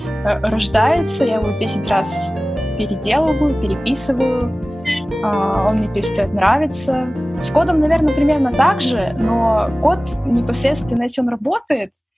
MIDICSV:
0, 0, Header, 1, 6, 480
1, 0, Start_track
1, 0, Key_signature, -2, "major"
1, 0, Tempo, 458365
1, 35, Time_signature, 4, 2, 24, 8
1, 11485, End_track
2, 0, Start_track
2, 0, Title_t, "Nylon-string guitar"
2, 0, Program_c, 0, 24
2, 784, Note_on_c, 0, 69, 78
2, 1004, Note_off_c, 0, 69, 0
2, 1028, Note_on_c, 0, 67, 74
2, 1246, Note_off_c, 0, 67, 0
2, 1256, Note_on_c, 0, 70, 91
2, 1481, Note_off_c, 0, 70, 0
2, 1511, Note_on_c, 0, 74, 84
2, 1729, Note_off_c, 0, 74, 0
2, 1736, Note_on_c, 0, 79, 77
2, 1961, Note_off_c, 0, 79, 0
2, 1988, Note_on_c, 0, 81, 104
2, 2207, Note_off_c, 0, 81, 0
2, 2219, Note_on_c, 0, 77, 85
2, 2443, Note_off_c, 0, 77, 0
2, 2476, Note_on_c, 0, 73, 82
2, 2688, Note_off_c, 0, 73, 0
2, 2692, Note_on_c, 0, 74, 104
2, 3134, Note_off_c, 0, 74, 0
2, 3429, Note_on_c, 0, 72, 83
2, 3656, Note_off_c, 0, 72, 0
2, 3656, Note_on_c, 0, 69, 86
2, 4370, Note_off_c, 0, 69, 0
2, 4401, Note_on_c, 0, 70, 89
2, 4616, Note_off_c, 0, 70, 0
2, 5354, Note_on_c, 0, 70, 75
2, 5573, Note_off_c, 0, 70, 0
2, 5582, Note_on_c, 0, 69, 82
2, 6251, Note_off_c, 0, 69, 0
2, 6320, Note_on_c, 0, 70, 100
2, 6453, Note_off_c, 0, 70, 0
2, 8460, Note_on_c, 0, 72, 90
2, 8685, Note_off_c, 0, 72, 0
2, 8721, Note_on_c, 0, 70, 69
2, 8935, Note_off_c, 0, 70, 0
2, 8942, Note_on_c, 0, 74, 93
2, 9609, Note_off_c, 0, 74, 0
2, 11485, End_track
3, 0, Start_track
3, 0, Title_t, "Grand piano"
3, 0, Program_c, 1, 0
3, 0, Control_c, 1, 64, 127
3, 5, Note_on_c, 1, 63, 54
3, 28, Note_on_c, 1, 67, 52
3, 50, Control_c, 1, 64, 0
3, 50, Note_on_c, 1, 70, 52
3, 68, Note_on_c, 1, 74, 69
3, 211, Control_c, 1, 64, 127
3, 1670, Note_off_c, 1, 63, 0
3, 1682, Note_off_c, 1, 67, 0
3, 1693, Note_off_c, 1, 70, 0
3, 1703, Note_off_c, 1, 74, 0
3, 1705, Note_on_c, 1, 63, 36
3, 1717, Note_on_c, 1, 67, 38
3, 1724, Note_on_c, 1, 70, 32
3, 1733, Note_on_c, 1, 74, 43
3, 1905, Note_off_c, 1, 63, 0
3, 1920, Note_on_c, 1, 63, 49
3, 1931, Note_off_c, 1, 67, 0
3, 1946, Note_on_c, 1, 67, 46
3, 1962, Note_off_c, 1, 70, 0
3, 1962, Note_on_c, 1, 69, 49
3, 1967, Note_off_c, 1, 74, 0
3, 1974, Control_c, 1, 64, 0
3, 1986, Note_on_c, 1, 72, 57
3, 2186, Control_c, 1, 64, 127
3, 3825, Note_off_c, 1, 63, 0
3, 3838, Note_off_c, 1, 67, 0
3, 3846, Note_off_c, 1, 69, 0
3, 3846, Note_on_c, 1, 62, 52
3, 3858, Note_off_c, 1, 72, 0
3, 3868, Note_on_c, 1, 65, 44
3, 3893, Note_on_c, 1, 69, 48
3, 3897, Control_c, 1, 64, 0
3, 3911, Note_on_c, 1, 72, 52
3, 4085, Control_c, 1, 64, 127
3, 5747, Note_off_c, 1, 62, 0
3, 5758, Note_off_c, 1, 65, 0
3, 5769, Note_on_c, 1, 62, 46
3, 5771, Note_off_c, 1, 69, 0
3, 5780, Note_off_c, 1, 72, 0
3, 5793, Note_on_c, 1, 65, 42
3, 5812, Note_on_c, 1, 69, 50
3, 5835, Note_on_c, 1, 72, 58
3, 7197, Note_off_c, 1, 62, 0
3, 7209, Note_off_c, 1, 65, 0
3, 7219, Note_off_c, 1, 69, 0
3, 7231, Note_off_c, 1, 72, 0
3, 7241, Note_on_c, 1, 65, 40
3, 7248, Note_on_c, 1, 69, 43
3, 7261, Note_on_c, 1, 72, 51
3, 7688, Note_on_c, 1, 63, 56
3, 7696, Note_off_c, 1, 65, 0
3, 7711, Note_on_c, 1, 65, 51
3, 7726, Note_off_c, 1, 69, 0
3, 7732, Note_off_c, 1, 72, 0
3, 7732, Note_on_c, 1, 70, 54
3, 7735, Control_c, 1, 64, 0
3, 7751, Note_on_c, 1, 74, 60
3, 7923, Control_c, 1, 64, 127
3, 8881, Note_off_c, 1, 63, 0
3, 8892, Note_off_c, 1, 65, 0
3, 8903, Note_off_c, 1, 70, 0
3, 8909, Note_on_c, 1, 63, 36
3, 8913, Note_off_c, 1, 74, 0
3, 8916, Note_on_c, 1, 65, 31
3, 8930, Note_on_c, 1, 70, 30
3, 8938, Note_on_c, 1, 74, 42
3, 9603, Note_off_c, 1, 65, 0
3, 9619, Note_on_c, 1, 65, 62
3, 9635, Note_off_c, 1, 63, 0
3, 9638, Note_on_c, 1, 68, 52
3, 9645, Note_off_c, 1, 70, 0
3, 9649, Note_off_c, 1, 74, 0
3, 9657, Control_c, 1, 64, 0
3, 9657, Note_on_c, 1, 71, 57
3, 9678, Note_on_c, 1, 75, 70
3, 9828, Control_c, 1, 64, 127
3, 11485, Note_off_c, 1, 65, 0
3, 11485, Note_off_c, 1, 68, 0
3, 11485, Note_off_c, 1, 71, 0
3, 11485, Note_off_c, 1, 75, 0
3, 11485, End_track
4, 0, Start_track
4, 0, Title_t, "Analog synth pad"
4, 0, Program_c, 2, 89
4, 42, Note_on_c, 2, 51, 82
4, 45, Note_on_c, 2, 58, 72
4, 46, Note_on_c, 2, 60, 74
4, 46, Note_on_c, 2, 67, 91
4, 1946, Note_off_c, 2, 58, 0
4, 1946, Note_off_c, 2, 67, 0
4, 1961, Note_on_c, 2, 57, 67
4, 1963, Note_on_c, 2, 65, 83
4, 3848, Note_off_c, 2, 51, 0
4, 3850, Note_off_c, 2, 60, 0
4, 3884, Note_on_c, 2, 50, 88
4, 3889, Note_on_c, 2, 46, 75
4, 7682, Note_off_c, 2, 57, 0
4, 7684, Note_off_c, 2, 65, 0
4, 7686, Note_off_c, 2, 50, 0
4, 7688, Note_off_c, 2, 46, 0
4, 7717, Note_on_c, 2, 65, 80
4, 7725, Note_on_c, 2, 58, 77
4, 7726, Note_on_c, 2, 51, 78
4, 9623, Note_off_c, 2, 58, 0
4, 9624, Note_off_c, 2, 51, 0
4, 9647, Note_on_c, 2, 61, 78
4, 9651, Note_on_c, 2, 51, 82
4, 9651, Note_on_c, 2, 59, 82
4, 11485, Note_off_c, 2, 51, 0
4, 11485, Note_off_c, 2, 59, 0
4, 11485, Note_off_c, 2, 61, 0
4, 11485, Note_off_c, 2, 65, 0
4, 11485, End_track
5, 0, Start_track
5, 0, Title_t, "Nylon-string guitar"
5, 0, Program_c, 3, 24
5, 39, Note_on_c, 3, 48, 62
5, 42, Note_on_c, 3, 55, 61
5, 49, Note_on_c, 3, 58, 54
5, 51, Note_on_c, 3, 63, 63
5, 350, Note_off_c, 3, 55, 0
5, 352, Note_off_c, 3, 58, 0
5, 352, Note_off_c, 3, 63, 0
5, 522, Note_on_c, 3, 55, 56
5, 529, Note_on_c, 3, 58, 55
5, 538, Note_on_c, 3, 63, 60
5, 976, Note_off_c, 3, 48, 0
5, 1005, Note_on_c, 3, 43, 48
5, 1203, Note_off_c, 3, 55, 0
5, 1206, Note_off_c, 3, 58, 0
5, 1210, Note_off_c, 3, 63, 0
5, 1246, Note_on_c, 3, 55, 59
5, 1249, Note_on_c, 3, 58, 63
5, 1254, Note_on_c, 3, 63, 69
5, 1685, Note_off_c, 3, 55, 0
5, 1685, Note_off_c, 3, 58, 0
5, 1689, Note_off_c, 3, 63, 0
5, 1719, Note_on_c, 3, 51, 67
5, 1725, Note_on_c, 3, 57, 66
5, 1728, Note_on_c, 3, 60, 65
5, 1940, Note_off_c, 3, 43, 0
5, 1966, Note_on_c, 3, 41, 61
5, 2403, Note_off_c, 3, 51, 0
5, 2405, Note_off_c, 3, 57, 0
5, 2405, Note_off_c, 3, 60, 0
5, 2454, Note_on_c, 3, 51, 61
5, 2456, Note_on_c, 3, 57, 62
5, 2461, Note_on_c, 3, 60, 65
5, 2901, Note_off_c, 3, 41, 0
5, 2925, Note_off_c, 3, 51, 0
5, 2926, Note_off_c, 3, 57, 0
5, 2928, Note_on_c, 3, 48, 49
5, 2929, Note_off_c, 3, 60, 0
5, 3161, Note_on_c, 3, 51, 63
5, 3165, Note_on_c, 3, 57, 64
5, 3172, Note_on_c, 3, 60, 81
5, 3604, Note_off_c, 3, 51, 0
5, 3606, Note_off_c, 3, 57, 0
5, 3610, Note_off_c, 3, 60, 0
5, 3651, Note_on_c, 3, 53, 64
5, 3658, Note_on_c, 3, 57, 62
5, 3662, Note_on_c, 3, 62, 74
5, 3862, Note_off_c, 3, 48, 0
5, 3894, Note_on_c, 3, 46, 61
5, 4330, Note_off_c, 3, 53, 0
5, 4332, Note_off_c, 3, 57, 0
5, 4335, Note_off_c, 3, 62, 0
5, 4367, Note_on_c, 3, 53, 68
5, 4372, Note_on_c, 3, 57, 67
5, 4375, Note_on_c, 3, 62, 65
5, 4825, Note_off_c, 3, 46, 0
5, 4848, Note_on_c, 3, 41, 53
5, 5048, Note_off_c, 3, 53, 0
5, 5049, Note_off_c, 3, 57, 0
5, 5051, Note_off_c, 3, 62, 0
5, 5096, Note_on_c, 3, 53, 68
5, 5104, Note_on_c, 3, 57, 57
5, 5105, Note_on_c, 3, 62, 71
5, 5532, Note_off_c, 3, 53, 0
5, 5534, Note_off_c, 3, 57, 0
5, 5536, Note_off_c, 3, 62, 0
5, 5570, Note_on_c, 3, 53, 64
5, 5575, Note_on_c, 3, 57, 65
5, 5582, Note_on_c, 3, 62, 65
5, 5782, Note_off_c, 3, 41, 0
5, 5809, Note_on_c, 3, 46, 59
5, 6249, Note_off_c, 3, 53, 0
5, 6252, Note_off_c, 3, 57, 0
5, 6253, Note_off_c, 3, 62, 0
5, 6296, Note_on_c, 3, 53, 68
5, 6300, Note_on_c, 3, 57, 63
5, 6302, Note_on_c, 3, 62, 68
5, 6743, Note_off_c, 3, 46, 0
5, 6767, Note_off_c, 3, 53, 0
5, 6768, Note_off_c, 3, 57, 0
5, 6770, Note_off_c, 3, 62, 0
5, 6771, Note_on_c, 3, 41, 58
5, 7009, Note_on_c, 3, 53, 62
5, 7018, Note_on_c, 3, 57, 63
5, 7021, Note_on_c, 3, 62, 72
5, 7449, Note_off_c, 3, 53, 0
5, 7451, Note_off_c, 3, 57, 0
5, 7454, Note_off_c, 3, 62, 0
5, 7485, Note_on_c, 3, 53, 74
5, 7490, Note_on_c, 3, 58, 67
5, 7496, Note_on_c, 3, 63, 82
5, 7703, Note_off_c, 3, 41, 0
5, 7728, Note_on_c, 3, 48, 61
5, 8165, Note_off_c, 3, 53, 0
5, 8168, Note_off_c, 3, 58, 0
5, 8171, Note_off_c, 3, 63, 0
5, 8207, Note_on_c, 3, 53, 54
5, 8211, Note_on_c, 3, 58, 52
5, 8215, Note_on_c, 3, 63, 66
5, 8661, Note_off_c, 3, 48, 0
5, 8680, Note_on_c, 3, 43, 51
5, 8682, Note_off_c, 3, 53, 0
5, 8684, Note_off_c, 3, 63, 0
5, 8685, Note_off_c, 3, 58, 0
5, 8919, Note_on_c, 3, 53, 68
5, 8922, Note_on_c, 3, 58, 67
5, 8930, Note_on_c, 3, 63, 73
5, 9601, Note_off_c, 3, 53, 0
5, 9604, Note_off_c, 3, 58, 0
5, 9606, Note_off_c, 3, 63, 0
5, 9616, Note_off_c, 3, 43, 0
5, 9634, Note_on_c, 3, 49, 60
5, 9640, Note_on_c, 3, 53, 60
5, 9644, Note_on_c, 3, 59, 53
5, 9648, Note_on_c, 3, 63, 69
5, 10082, Note_off_c, 3, 53, 0
5, 10082, Note_off_c, 3, 59, 0
5, 10086, Note_off_c, 3, 63, 0
5, 10123, Note_on_c, 3, 53, 62
5, 10128, Note_on_c, 3, 59, 61
5, 10131, Note_on_c, 3, 63, 66
5, 10572, Note_off_c, 3, 49, 0
5, 10595, Note_on_c, 3, 44, 48
5, 10598, Note_off_c, 3, 53, 0
5, 10599, Note_off_c, 3, 59, 0
5, 10602, Note_off_c, 3, 63, 0
5, 10833, Note_on_c, 3, 53, 67
5, 10838, Note_on_c, 3, 59, 69
5, 10840, Note_on_c, 3, 63, 77
5, 11485, Note_off_c, 3, 44, 0
5, 11485, Note_off_c, 3, 53, 0
5, 11485, Note_off_c, 3, 59, 0
5, 11485, Note_off_c, 3, 63, 0
5, 11485, End_track
6, 0, Start_track
6, 0, Title_t, "Upright bass"
6, 0, Program_c, 4, 32
6, 43, Note_on_c, 4, 36, 97
6, 719, Note_off_c, 4, 36, 0
6, 764, Note_on_c, 4, 43, 95
6, 984, Note_off_c, 4, 43, 0
6, 998, Note_on_c, 4, 43, 95
6, 1445, Note_off_c, 4, 43, 0
6, 1484, Note_on_c, 4, 43, 91
6, 1960, Note_on_c, 4, 41, 101
6, 1976, Note_off_c, 4, 43, 0
6, 2639, Note_off_c, 4, 41, 0
6, 2680, Note_on_c, 4, 36, 87
6, 2904, Note_off_c, 4, 36, 0
6, 2924, Note_on_c, 4, 36, 81
6, 3370, Note_off_c, 4, 36, 0
6, 3405, Note_on_c, 4, 36, 84
6, 3896, Note_off_c, 4, 36, 0
6, 3896, Note_on_c, 4, 34, 104
6, 4568, Note_off_c, 4, 34, 0
6, 4612, Note_on_c, 4, 41, 96
6, 4831, Note_off_c, 4, 41, 0
6, 4842, Note_on_c, 4, 41, 81
6, 5290, Note_off_c, 4, 41, 0
6, 5324, Note_on_c, 4, 41, 82
6, 5796, Note_on_c, 4, 34, 99
6, 5812, Note_off_c, 4, 41, 0
6, 6478, Note_off_c, 4, 34, 0
6, 6520, Note_on_c, 4, 41, 102
6, 6745, Note_off_c, 4, 41, 0
6, 6756, Note_on_c, 4, 41, 87
6, 7206, Note_off_c, 4, 41, 0
6, 7244, Note_on_c, 4, 41, 94
6, 7690, Note_off_c, 4, 41, 0
6, 7720, Note_on_c, 4, 36, 91
6, 8639, Note_off_c, 4, 36, 0
6, 8687, Note_on_c, 4, 43, 94
6, 8796, Note_off_c, 4, 43, 0
6, 8925, Note_on_c, 4, 43, 90
6, 9370, Note_off_c, 4, 43, 0
6, 9399, Note_on_c, 4, 36, 90
6, 9623, Note_off_c, 4, 36, 0
6, 9641, Note_on_c, 4, 37, 99
6, 10557, Note_off_c, 4, 37, 0
6, 10596, Note_on_c, 4, 32, 95
6, 10709, Note_off_c, 4, 32, 0
6, 10833, Note_on_c, 4, 32, 88
6, 11281, Note_off_c, 4, 32, 0
6, 11321, Note_on_c, 4, 34, 100
6, 11485, Note_off_c, 4, 34, 0
6, 11485, End_track
0, 0, End_of_file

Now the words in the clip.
э, рождается. Я его 10 раз переделываю, переписываю, а, он мне перестает нравиться. С кодом, наверное, примерно так же, но код непосредственно, если он работает,